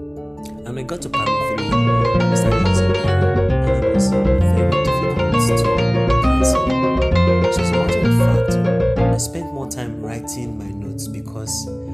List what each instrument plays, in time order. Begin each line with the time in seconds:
1.14 mandolin C#5
1.26 mandolin C5
1.58 mandolin A#4
1.69 upright bass A#1, nylon-string guitar A#3, mandolin C#5
1.86 nylon-string guitar F4 A#4 C#5
2.00 nylon-string guitar F4 A#4 C#5
2.05 mandolin C5
2.14 upright bass A#2, nylon-string guitar F3
2.20 mandolin A#4
2.31 nylon-string guitar F4 A#4 C#5
2.45 upright bass A1, nylon-string guitar F4 A#4 C#5
2.52 mandolin A4
2.59 upright bass F#1, nylon-string guitar F#3
2.66 mandolin A#4
2.76 nylon-string guitar F#4 A#4 C#5
2.89 nylon-string guitar F#4 A#4 C#5
2.94 mandolin A#4
3.04 upright bass F#2, nylon-string guitar C#3
3.08 mandolin F#4
3.21 nylon-string guitar F#4 A#4 C#5
3.34 upright bass F#1, nylon-string guitar F#4 A#4 C#5
3.49 upright bass C2, nylon-string guitar C3
3.67 nylon-string guitar E4 A#4 C5
3.82 nylon-string guitar E4 A#4 C5
3.94 upright bass C3, nylon-string guitar G3
4.11 nylon-string guitar E4 A#4 C5
4.24 upright bass C2, nylon-string guitar E4 A#4 C5
4.38 upright bass F2, nylon-string guitar F3
4.56 nylon-string guitar F4 A4 C5
4.72 nylon-string guitar F4 A4 C5, mandolin C#5
4.85 nylon-string guitar C3, upright bass F3, mandolin C5
5.02 nylon-string guitar F4 A4 C5
5.16 upright bass F2, nylon-string guitar F4 A4 C5, mandolin A#4
5.29 upright bass A#1, nylon-string guitar A#3
5.34 mandolin C#5
5.48 nylon-string guitar F4 A#4 C#5
5.64 nylon-string guitar F4 A#4 C#5, mandolin C5
5.75 upright bass A#2, nylon-string guitar F3, mandolin A#4
5.94 nylon-string guitar F4 A#4 C#5
6.07 upright bass A#1, nylon-string guitar F4 A#4 C#5, mandolin C#5
6.22 upright bass C2, nylon-string guitar C4, mandolin D#5
6.40 nylon-string guitar F#4 C5 D#5
6.52 nylon-string guitar F#4 C5 D#5, mandolin C#5
6.65 upright bass C3, nylon-string guitar C4
6.70 mandolin C5
6.82 nylon-string guitar F#4 C5 D#5
6.95 upright bass C2, nylon-string guitar F#4 C5 D#5
7.01 mandolin A#4
7.11 upright bass F2, nylon-string guitar F3
7.15 mandolin C5
7.27 nylon-string guitar F4 A#4 C5
7.41 nylon-string guitar F4 A#4 C5, mandolin A#4
7.56 upright bass F2, nylon-string guitar F3, mandolin A4
7.72 nylon-string guitar F4 A4 C5, mandolin A#4
7.86 upright bass F2, nylon-string guitar F4 A4 C5, mandolin C5
8.02 upright bass A#1, nylon-string guitar A#3, mandolin A#4
8.19 nylon-string guitar A#4 C5 C#5
8.34 nylon-string guitar A#4 C5 C#5
8.48 upright bass A#2, nylon-string guitar F3
8.64 nylon-string guitar A#4 C5 C#5
8.80 upright bass A#1, nylon-string guitar A#4 C5 C#5
8.96 upright bass A#1, nylon-string guitar A#2 F3 C#4 A#4 C5 F5